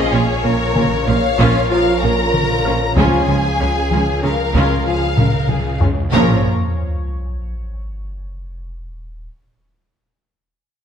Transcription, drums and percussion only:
0.76 taiko mid medium
1.39 taiko medium
2.34 taiko mid medium
2.97 taiko loud
3.91 taiko mid medium
4.54 taiko medium
5.18 taiko low-mid medium
5.49 taiko low-mid loud
5.81 taiko low loud

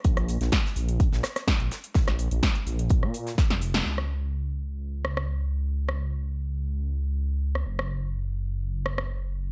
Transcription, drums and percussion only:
0.04 kick loud
0.04 closed hi-hat medium
0.04 shaker soft
0.17 cross-stick medium
0.17 closed hi-hat soft
0.28 closed hi-hat medium
0.28 open hi-hat loud
0.28 shaker medium
0.41 snare soft
0.41 closed hi-hat medium
0.41 shaker soft
0.52 kick loud
0.52 snare loud
0.52 closed hi-hat medium
0.52 shaker soft
0.66 snare medium
0.76 closed hi-hat medium
0.76 open hi-hat medium
0.76 shaker medium
0.89 closed hi-hat medium
0.89 shaker soft
1.00 kick loud
1.00 closed hi-hat medium
1.00 shaker soft
1.13 snare medium
1.23 cross-stick medium
1.23 snare loud
1.23 closed hi-hat medium
1.23 open hi-hat loud
1.23 shaker medium
1.36 cross-stick medium
1.36 snare soft
1.36 closed hi-hat medium
1.36 shaker soft
1.48 kick loud
1.48 snare loud
1.48 closed hi-hat medium
1.48 shaker soft
1.60 closed hi-hat soft
1.71 snare loud
1.71 closed hi-hat medium
1.71 open hi-hat loud
1.71 shaker medium
1.84 closed hi-hat medium
1.84 closed hi-hat soft
1.84 shaker soft
1.94 kick loud
1.94 snare loud
1.94 closed hi-hat medium
1.94 shaker soft
2.08 cross-stick medium
2.08 snare soft
2.08 closed hi-hat soft
2.19 closed hi-hat medium
2.19 open hi-hat loud
2.19 shaker medium
2.31 closed hi-hat medium
2.31 shaker soft
2.43 kick loud
2.43 snare loud
2.43 closed hi-hat medium
2.43 shaker soft
2.55 closed hi-hat soft
2.67 closed hi-hat medium
2.67 open hi-hat loud
2.67 shaker medium
2.79 closed hi-hat medium
2.79 shaker soft
2.90 kick loud
2.90 closed hi-hat medium
2.90 shaker soft
3.03 cross-stick medium
3.14 closed hi-hat medium
3.14 open hi-hat loud
3.14 shaker medium
3.27 snare soft
3.27 open hi-hat medium
3.27 shaker soft
3.38 kick loud
3.38 snare medium
3.38 snare loud
3.38 closed hi-hat medium
3.38 shaker soft
3.50 snare medium
3.50 closed hi-hat soft
3.61 closed hi-hat medium
3.61 open hi-hat loud
3.61 shaker medium
3.74 snare medium
3.74 closed hi-hat medium
3.74 shaker soft
3.98 cross-stick medium
5.05 cross-stick medium
5.17 cross-stick medium
5.89 cross-stick medium
7.55 cross-stick medium
7.79 cross-stick medium
8.86 cross-stick medium
8.98 cross-stick medium

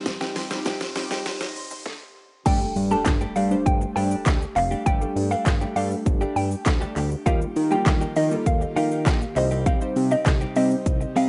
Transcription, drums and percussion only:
0.06 kick loud
0.06 snare loud
0.06 closed hi-hat medium
0.06 shaker medium
0.21 snare loud
0.21 shaker medium
0.36 snare loud
0.36 open hi-hat medium
0.36 shaker medium
0.51 snare loud
0.51 shaker medium
0.66 kick loud
0.66 snare loud
0.66 clap medium
0.66 closed hi-hat medium
0.66 shaker medium
0.81 snare loud
0.81 shaker medium
0.96 snare loud
0.96 open hi-hat medium
0.96 shaker medium
1.11 snare loud
1.11 shaker medium
1.26 snare loud
1.26 closed hi-hat medium
1.26 shaker medium
1.41 snare loud
1.41 shaker medium
1.56 open hi-hat medium
1.56 shaker medium
1.71 shaker medium
1.86 kick loud
1.86 snare medium
2.46 kick loud
2.46 closed hi-hat medium
2.46 crash loud
2.46 shaker medium
2.61 shaker medium
2.76 open hi-hat medium
2.76 shaker medium
2.91 shaker medium
3.06 kick loud
3.06 snare medium
3.06 clap loud
3.06 clap medium
3.06 closed hi-hat medium
3.06 shaker medium
3.21 shaker medium
3.36 open hi-hat medium
3.36 shaker medium
3.51 shaker medium
3.66 kick loud
3.66 closed hi-hat medium
3.66 shaker medium
3.81 shaker medium
3.97 open hi-hat medium
3.97 shaker medium
4.11 shaker medium
4.26 kick loud
4.26 snare medium
4.26 clap loud
4.26 closed hi-hat medium
4.26 shaker medium
4.42 shaker medium
4.56 clap medium
4.56 open hi-hat medium
4.56 shaker medium
4.72 shaker medium
4.86 kick loud
4.86 closed hi-hat medium
4.86 shaker medium
5.02 shaker medium
5.17 open hi-hat medium
5.17 shaker medium
5.32 shaker medium
5.46 kick loud
5.46 snare medium
5.46 clap medium
5.46 clap loud
5.46 closed hi-hat medium
5.46 shaker medium
5.61 shaker medium
5.76 open hi-hat medium
5.76 shaker medium
5.91 shaker medium
6.06 kick loud
6.06 closed hi-hat medium
6.06 shaker medium
6.21 shaker medium
6.36 open hi-hat medium
6.36 shaker medium
6.51 shaker medium
6.66 kick loud
6.66 snare medium
6.66 clap loud
6.66 closed hi-hat medium
6.66 shaker medium
6.82 shaker medium
6.96 clap medium
6.96 open hi-hat medium
6.96 shaker medium
7.11 shaker medium
7.26 kick loud
7.26 closed hi-hat medium
7.26 shaker medium
7.41 shaker medium
7.56 open hi-hat medium
7.56 shaker medium
7.71 shaker medium
7.86 kick loud
7.86 snare medium
7.86 clap medium
7.86 clap loud
7.86 closed hi-hat medium
7.86 shaker medium
8.01 shaker medium
8.16 open hi-hat medium
8.16 shaker medium
8.31 shaker medium
8.46 kick loud
8.46 closed hi-hat medium
8.46 shaker medium
8.61 shaker medium
8.77 open hi-hat medium
8.77 shaker medium
8.91 shaker medium
9.06 kick loud
9.06 snare medium
9.06 clap loud
9.06 closed hi-hat medium
9.06 shaker medium
9.22 shaker medium
9.36 clap medium
9.36 open hi-hat medium
9.36 shaker medium
9.51 shaker medium
9.66 kick loud
9.66 closed hi-hat medium
9.66 shaker medium
9.81 shaker medium
9.96 open hi-hat medium
9.96 shaker medium
10.11 shaker medium
10.26 kick loud
10.26 snare medium
10.26 clap medium
10.26 clap loud
10.26 closed hi-hat medium
10.26 shaker medium
10.41 shaker medium
10.56 open hi-hat medium
10.56 shaker medium
10.71 shaker medium
10.86 kick loud
10.86 closed hi-hat medium
10.86 shaker medium
11.01 shaker medium
11.16 open hi-hat medium
11.16 shaker medium

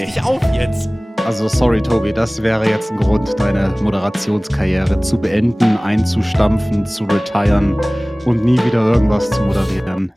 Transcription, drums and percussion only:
0.42 kick loud
0.42 closed hi-hat medium
0.80 shaker soft
1.18 snare medium
1.18 closed hi-hat medium
1.53 kick loud
1.53 closed hi-hat medium
1.53 shaker medium
1.90 closed hi-hat medium
2.27 shaker soft
2.64 snare loud
2.64 closed hi-hat medium
3.02 kick loud
3.02 shaker soft
3.40 closed hi-hat medium
3.77 shaker soft
4.14 snare medium
4.14 closed hi-hat medium
4.50 closed hi-hat medium
4.50 shaker medium
4.86 kick loud
4.86 closed hi-hat medium
5.24 shaker soft
5.60 snare loud
5.60 closed hi-hat medium
5.98 shaker soft
6.34 kick loud
6.34 closed hi-hat medium
6.72 shaker soft
7.10 snare medium
7.10 closed hi-hat medium
7.45 kick loud
7.45 closed hi-hat medium
7.45 shaker medium
7.83 closed hi-hat medium
8.20 shaker soft
8.57 snare loud
8.57 closed hi-hat medium
8.94 kick loud
8.94 shaker soft
9.32 closed hi-hat medium
9.69 closed hi-hat soft
9.69 shaker soft

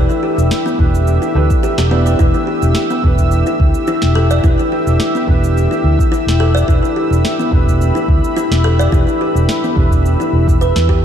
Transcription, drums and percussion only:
0.10 shaker soft
0.38 shaker medium
0.51 snare medium
0.51 shaker medium
0.67 shaker soft
0.79 kick medium
0.95 shaker medium
1.07 shaker medium
1.22 shaker soft
1.50 kick loud
1.50 shaker medium
1.63 shaker medium
1.78 snare medium
1.78 shaker soft
2.06 shaker medium
2.19 kick loud
2.19 shaker soft
2.34 shaker soft
2.62 shaker medium
2.75 snare medium
2.75 shaker medium
2.90 shaker soft
3.04 kick medium
3.18 kick medium
3.18 shaker medium
3.31 shaker medium
3.46 shaker soft
3.60 kick loud
3.74 shaker medium
3.87 shaker medium
4.02 snare medium
4.02 shaker soft
4.31 shaker medium
4.44 kick loud
4.44 shaker soft
4.59 shaker soft
4.87 shaker medium
5.00 snare medium
5.00 shaker medium
5.16 shaker soft
5.28 kick medium
5.44 shaker medium
5.57 shaker soft
5.72 shaker soft
5.99 kick loud
5.99 shaker medium
6.13 shaker medium
6.28 snare medium
6.28 shaker soft
6.57 shaker medium
6.68 kick loud
6.68 shaker soft
6.85 shaker soft
7.13 shaker medium
7.25 snare medium
7.25 shaker medium
7.40 shaker soft
7.52 kick loud
7.67 kick soft
7.67 shaker medium
7.81 shaker medium
7.96 shaker soft
8.08 kick medium
8.24 shaker medium
8.37 shaker medium
8.52 snare medium
8.52 shaker soft
8.80 shaker medium
8.92 kick loud
8.92 shaker soft
9.08 shaker soft
9.36 shaker medium
9.49 snare medium
9.49 shaker medium
9.64 shaker soft
9.77 kick medium
9.92 kick medium
9.92 shaker medium
10.06 shaker medium
10.21 shaker soft
10.48 kick loud
10.48 shaker medium
10.61 shaker medium
10.76 snare medium
10.76 shaker soft
10.89 kick medium

